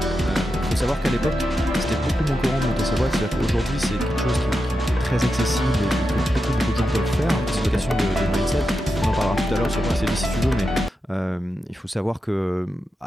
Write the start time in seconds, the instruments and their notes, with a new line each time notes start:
Already playing: detuned saw bass E1, analog synth pad G3 F#4 E5
0.00 hollow-body jazz guitar G3 E4 F#4, closed hi-hat, open hi-hat
0.04 hollow-body jazz guitar D5
0.11 cross-stick
0.19 kick, snare, closed hi-hat, ride
0.28 ride, high conga
0.36 snare, closed hi-hat, ride
0.54 closed hi-hat, ride, high conga
0.62 snare, high conga
0.71 detuned saw bass D1, analog synth pad F3 C4, kick, closed hi-hat, ride
0.80 cross-stick, snare
0.87 snare, closed hi-hat, ride
0.98 detuned saw bass D1
1.06 snare, closed hi-hat, ride
1.22 hollow-body jazz guitar C4 E4 F4 D5, closed hi-hat, ride
1.32 ride, high conga
1.39 hollow-body jazz guitar C4 E4 F4 D5, closed hi-hat, ride
1.49 snare
1.56 hollow-body jazz guitar C4 E4 F4 F5, kick, snare, closed hi-hat, ride, high conga
1.65 hollow-body jazz guitar C4 E4 F4, closed hi-hat
1.69 hollow-body jazz guitar D5
1.75 snare, closed hi-hat, ride
1.79 snare, ride
1.84 detuned saw bass C2, cross-stick, snare, ride
1.88 snare, ride
1.92 detuned saw bass D2, closed hi-hat, ride
2.01 snare
2.09 detuned saw bass D1, kick, closed hi-hat, ride
2.19 cross-stick
2.27 closed hi-hat, ride
2.44 snare, closed hi-hat, ride
2.54 snare
2.61 hollow-body jazz guitar C4 E4 F4 D5, snare, closed hi-hat, ride
2.71 high conga
2.76 hollow-body jazz guitar C4 E4 F4, closed hi-hat, open hi-hat
2.81 hollow-body jazz guitar D5
2.88 cross-stick
2.96 kick, snare, closed hi-hat, ride
3.06 ride, high conga
3.14 snare, closed hi-hat, ride
3.31 detuned saw bass E1, closed hi-hat, ride, high conga
3.40 snare, high conga
3.49 detuned saw bass D1, kick, closed hi-hat, ride
3.58 cross-stick, snare
3.65 snare, closed hi-hat, ride
3.75 detuned saw bass D1
3.83 snare, closed hi-hat, ride
3.99 detuned saw bass B1, analog synth pad A3 D4 C#5, hollow-body jazz guitar B3 D4 A4 C#5, closed hi-hat, ride
4.10 ride, high conga
4.16 hollow-body jazz guitar B3 D4 A4, closed hi-hat, ride
4.21 hollow-body jazz guitar C#5
4.27 snare
4.35 kick, snare, closed hi-hat, ride, high conga
4.52 snare, closed hi-hat, ride
4.62 cross-stick, ride
4.70 closed hi-hat, ride
4.79 snare
4.87 detuned saw bass B1, kick, closed hi-hat, ride
4.97 cross-stick
5.05 closed hi-hat, ride
5.14 detuned saw bass B1
5.22 snare, closed hi-hat, ride
5.31 snare
5.38 hollow-body jazz guitar B3 D4 A4 C#5, snare, closed hi-hat, ride
5.49 snare, high conga
5.54 hollow-body jazz guitar B3 D4 A4, closed hi-hat, open hi-hat
5.59 hollow-body jazz guitar C#5
5.74 kick, snare, closed hi-hat, ride
5.83 ride, high conga
5.91 snare, closed hi-hat, ride
6.09 closed hi-hat, ride, high conga
6.18 snare, high conga
6.26 detuned saw bass B1, kick, closed hi-hat, ride
6.35 cross-stick, snare
6.43 snare, closed hi-hat, ride
6.53 detuned saw bass B1, closed hi-hat
6.61 snare, closed hi-hat, ride
6.77 hollow-body jazz guitar B3 D4 A4 C#5, kick, closed hi-hat, ride
6.87 snare, high conga
6.93 hollow-body jazz guitar B3 D4 A4, closed hi-hat, ride
6.98 hollow-body jazz guitar C#5
7.05 snare
7.13 kick, snare, closed hi-hat, ride, high conga
7.22 closed hi-hat
7.30 snare, closed hi-hat, ride
7.39 detuned saw bass A1, cross-stick
7.47 detuned saw bass F#1, snare, closed hi-hat, ride
7.57 snare, ride
7.65 detuned saw bass E1, analog synth pad E3 D4 E4, kick, closed hi-hat, ride
7.74 cross-stick, high bongo
7.82 closed hi-hat, ride
7.90 grand piano F#5, high bongo
7.99 snare, closed hi-hat, ride
8.09 snare
8.16 hollow-body jazz guitar G3 E4 F#4 D5, grand piano E5, snare, closed hi-hat, ride, high bongo
8.26 high conga
8.32 hollow-body jazz guitar G3 E4 F#4, closed hi-hat, open hi-hat, high bongo
8.37 hollow-body jazz guitar D5
8.44 cross-stick
8.51 kick, snare, closed hi-hat, ride
8.61 ride, high bongo, high conga
8.68 snare, closed hi-hat, ride
8.78 high bongo
8.86 detuned saw bass F#1, open hi-hat, ride, high conga
8.95 snare, high conga
9.02 detuned saw bass E1, grand piano A5, kick, closed hi-hat, ride, high bongo
9.13 cross-stick, snare
9.21 snare, closed hi-hat, ride, high bongo
9.30 detuned saw bass E1
9.37 grand piano G5, snare, closed hi-hat, ride
9.47 high bongo
9.54 hollow-body jazz guitar G3 E4 F#4 D5, closed hi-hat, ride
9.65 ride, high bongo, high conga
9.70 hollow-body jazz guitar F#3 G3 E4, closed hi-hat, ride
9.75 hollow-body jazz guitar D5
9.83 snare
9.90 kick, snare, closed hi-hat, ride, high bongo, high conga
10.07 snare, closed hi-hat, ride, high bongo
10.17 cross-stick, ride
10.23 grand piano E5, open hi-hat, ride
10.33 snare, high bongo
10.42 detuned saw bass E1, kick, closed hi-hat, ride
10.52 cross-stick, high bongo
10.59 closed hi-hat, ride
10.68 detuned saw bass E1, grand piano F#5
10.76 snare, closed hi-hat, ride, high bongo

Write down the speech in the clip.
il faut savoir qu'à l'époque, c'était beaucoup moins courant de monter sa boîte. C'est-à-dire qu'aujourd'hui, c'est quelque chose qui est, qui est- qui est très accessible et, que beaucoup, beaucoup de gens peuvent faire. Après, c'est une question de, de mindset. On en parlera tout à l'heure sur Ouais. Si tu veux, mais euh, il faut savoir que euh,